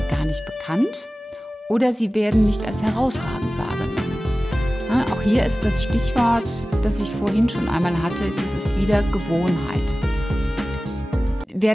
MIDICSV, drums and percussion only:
0, 0, Header, 1, 2, 480
1, 0, Start_track
1, 0, Tempo, 550459
1, 105, Time_signature, 4, 2, 24, 8
1, 9973, End_track
2, 0, Start_track
2, 0, Title_t, "Drums"
2, 104, Note_on_c, 9, 36, 104
2, 105, Note_on_c, 9, 38, 91
2, 192, Note_off_c, 9, 36, 0
2, 192, Note_off_c, 9, 38, 0
2, 2024, Note_on_c, 9, 36, 115
2, 2024, Note_on_c, 9, 42, 78
2, 2025, Note_on_c, 9, 49, 98
2, 2111, Note_off_c, 9, 36, 0
2, 2112, Note_off_c, 9, 42, 0
2, 2112, Note_off_c, 9, 49, 0
2, 2143, Note_on_c, 9, 42, 52
2, 2230, Note_off_c, 9, 42, 0
2, 2265, Note_on_c, 9, 42, 92
2, 2352, Note_off_c, 9, 42, 0
2, 2384, Note_on_c, 9, 42, 53
2, 2471, Note_off_c, 9, 42, 0
2, 2503, Note_on_c, 9, 42, 80
2, 2504, Note_on_c, 9, 38, 106
2, 2591, Note_off_c, 9, 38, 0
2, 2591, Note_off_c, 9, 42, 0
2, 2626, Note_on_c, 9, 42, 51
2, 2713, Note_off_c, 9, 42, 0
2, 2742, Note_on_c, 9, 42, 79
2, 2829, Note_off_c, 9, 42, 0
2, 2866, Note_on_c, 9, 42, 50
2, 2953, Note_off_c, 9, 42, 0
2, 2984, Note_on_c, 9, 42, 80
2, 3071, Note_off_c, 9, 42, 0
2, 3106, Note_on_c, 9, 42, 57
2, 3193, Note_off_c, 9, 42, 0
2, 3228, Note_on_c, 9, 42, 66
2, 3315, Note_off_c, 9, 42, 0
2, 3349, Note_on_c, 9, 42, 59
2, 3436, Note_off_c, 9, 42, 0
2, 3465, Note_on_c, 9, 42, 65
2, 3468, Note_on_c, 9, 38, 110
2, 3468, Note_on_c, 9, 39, 91
2, 3553, Note_off_c, 9, 42, 0
2, 3555, Note_off_c, 9, 38, 0
2, 3555, Note_off_c, 9, 39, 0
2, 3587, Note_on_c, 9, 42, 51
2, 3674, Note_off_c, 9, 42, 0
2, 3707, Note_on_c, 9, 36, 95
2, 3709, Note_on_c, 9, 46, 74
2, 3794, Note_off_c, 9, 36, 0
2, 3797, Note_off_c, 9, 46, 0
2, 3827, Note_on_c, 9, 42, 55
2, 3914, Note_off_c, 9, 42, 0
2, 3945, Note_on_c, 9, 36, 119
2, 3946, Note_on_c, 9, 42, 79
2, 4033, Note_off_c, 9, 36, 0
2, 4034, Note_off_c, 9, 42, 0
2, 4065, Note_on_c, 9, 42, 51
2, 4153, Note_off_c, 9, 42, 0
2, 4186, Note_on_c, 9, 42, 91
2, 4273, Note_off_c, 9, 42, 0
2, 4305, Note_on_c, 9, 42, 55
2, 4392, Note_off_c, 9, 42, 0
2, 4425, Note_on_c, 9, 38, 108
2, 4425, Note_on_c, 9, 42, 81
2, 4512, Note_off_c, 9, 38, 0
2, 4512, Note_off_c, 9, 42, 0
2, 4547, Note_on_c, 9, 42, 53
2, 4634, Note_off_c, 9, 42, 0
2, 4662, Note_on_c, 9, 42, 81
2, 4665, Note_on_c, 9, 36, 89
2, 4750, Note_off_c, 9, 42, 0
2, 4752, Note_off_c, 9, 36, 0
2, 4787, Note_on_c, 9, 42, 50
2, 4874, Note_off_c, 9, 42, 0
2, 4904, Note_on_c, 9, 42, 81
2, 4906, Note_on_c, 9, 36, 95
2, 4991, Note_off_c, 9, 42, 0
2, 4993, Note_off_c, 9, 36, 0
2, 5024, Note_on_c, 9, 42, 54
2, 5112, Note_off_c, 9, 42, 0
2, 5144, Note_on_c, 9, 36, 93
2, 5147, Note_on_c, 9, 42, 69
2, 5231, Note_off_c, 9, 36, 0
2, 5234, Note_off_c, 9, 42, 0
2, 5267, Note_on_c, 9, 42, 59
2, 5354, Note_off_c, 9, 42, 0
2, 5383, Note_on_c, 9, 42, 64
2, 5386, Note_on_c, 9, 38, 109
2, 5386, Note_on_c, 9, 39, 87
2, 5470, Note_off_c, 9, 42, 0
2, 5473, Note_off_c, 9, 38, 0
2, 5473, Note_off_c, 9, 39, 0
2, 5504, Note_on_c, 9, 42, 52
2, 5592, Note_off_c, 9, 42, 0
2, 5627, Note_on_c, 9, 46, 73
2, 5714, Note_off_c, 9, 46, 0
2, 5743, Note_on_c, 9, 42, 56
2, 5831, Note_off_c, 9, 42, 0
2, 5863, Note_on_c, 9, 42, 83
2, 5864, Note_on_c, 9, 36, 112
2, 5950, Note_off_c, 9, 42, 0
2, 5951, Note_off_c, 9, 36, 0
2, 5981, Note_on_c, 9, 42, 52
2, 6069, Note_off_c, 9, 42, 0
2, 6103, Note_on_c, 9, 42, 90
2, 6190, Note_off_c, 9, 42, 0
2, 6222, Note_on_c, 9, 42, 53
2, 6310, Note_off_c, 9, 42, 0
2, 6341, Note_on_c, 9, 42, 83
2, 6342, Note_on_c, 9, 38, 106
2, 6429, Note_off_c, 9, 38, 0
2, 6429, Note_off_c, 9, 42, 0
2, 6465, Note_on_c, 9, 42, 52
2, 6552, Note_off_c, 9, 42, 0
2, 6582, Note_on_c, 9, 42, 82
2, 6669, Note_off_c, 9, 42, 0
2, 6705, Note_on_c, 9, 42, 50
2, 6793, Note_off_c, 9, 42, 0
2, 6824, Note_on_c, 9, 42, 81
2, 6911, Note_off_c, 9, 42, 0
2, 6944, Note_on_c, 9, 42, 55
2, 7031, Note_off_c, 9, 42, 0
2, 7066, Note_on_c, 9, 42, 67
2, 7153, Note_off_c, 9, 42, 0
2, 7187, Note_on_c, 9, 42, 58
2, 7275, Note_off_c, 9, 42, 0
2, 7304, Note_on_c, 9, 42, 65
2, 7306, Note_on_c, 9, 38, 108
2, 7306, Note_on_c, 9, 39, 88
2, 7391, Note_off_c, 9, 42, 0
2, 7394, Note_off_c, 9, 38, 0
2, 7394, Note_off_c, 9, 39, 0
2, 7423, Note_on_c, 9, 42, 51
2, 7511, Note_off_c, 9, 42, 0
2, 7545, Note_on_c, 9, 36, 96
2, 7546, Note_on_c, 9, 46, 72
2, 7632, Note_off_c, 9, 36, 0
2, 7634, Note_off_c, 9, 46, 0
2, 7664, Note_on_c, 9, 42, 57
2, 7751, Note_off_c, 9, 42, 0
2, 7784, Note_on_c, 9, 36, 112
2, 7784, Note_on_c, 9, 42, 78
2, 7871, Note_off_c, 9, 36, 0
2, 7871, Note_off_c, 9, 42, 0
2, 7903, Note_on_c, 9, 42, 52
2, 7990, Note_off_c, 9, 42, 0
2, 8025, Note_on_c, 9, 42, 90
2, 8112, Note_off_c, 9, 42, 0
2, 8144, Note_on_c, 9, 42, 55
2, 8232, Note_off_c, 9, 42, 0
2, 8265, Note_on_c, 9, 38, 103
2, 8265, Note_on_c, 9, 42, 82
2, 8352, Note_off_c, 9, 38, 0
2, 8352, Note_off_c, 9, 42, 0
2, 8387, Note_on_c, 9, 42, 52
2, 8474, Note_off_c, 9, 42, 0
2, 8503, Note_on_c, 9, 46, 59
2, 8505, Note_on_c, 9, 36, 92
2, 8590, Note_off_c, 9, 46, 0
2, 8592, Note_off_c, 9, 36, 0
2, 8627, Note_on_c, 9, 42, 49
2, 8714, Note_off_c, 9, 42, 0
2, 8743, Note_on_c, 9, 42, 81
2, 8746, Note_on_c, 9, 36, 97
2, 8831, Note_off_c, 9, 42, 0
2, 8833, Note_off_c, 9, 36, 0
2, 8864, Note_on_c, 9, 42, 57
2, 8951, Note_off_c, 9, 42, 0
2, 8984, Note_on_c, 9, 36, 88
2, 8987, Note_on_c, 9, 42, 67
2, 9071, Note_off_c, 9, 36, 0
2, 9074, Note_off_c, 9, 42, 0
2, 9108, Note_on_c, 9, 42, 59
2, 9195, Note_off_c, 9, 42, 0
2, 9224, Note_on_c, 9, 42, 64
2, 9226, Note_on_c, 9, 38, 108
2, 9226, Note_on_c, 9, 39, 91
2, 9311, Note_off_c, 9, 42, 0
2, 9313, Note_off_c, 9, 38, 0
2, 9313, Note_off_c, 9, 39, 0
2, 9344, Note_on_c, 9, 42, 51
2, 9431, Note_off_c, 9, 42, 0
2, 9467, Note_on_c, 9, 46, 73
2, 9555, Note_off_c, 9, 46, 0
2, 9584, Note_on_c, 9, 42, 56
2, 9672, Note_off_c, 9, 42, 0
2, 9704, Note_on_c, 9, 36, 117
2, 9704, Note_on_c, 9, 42, 78
2, 9791, Note_off_c, 9, 36, 0
2, 9791, Note_off_c, 9, 42, 0
2, 9823, Note_on_c, 9, 42, 53
2, 9910, Note_off_c, 9, 42, 0
2, 9946, Note_on_c, 9, 42, 88
2, 9973, Note_off_c, 9, 42, 0
2, 9973, End_track
0, 0, End_of_file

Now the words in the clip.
gar nicht bekannt oder sie werden nicht als herausragend wahrgenommen. auch hier ist das Stichwort, das ich vorhin schon einmal hatte, das ist wieder Gewohnheit wer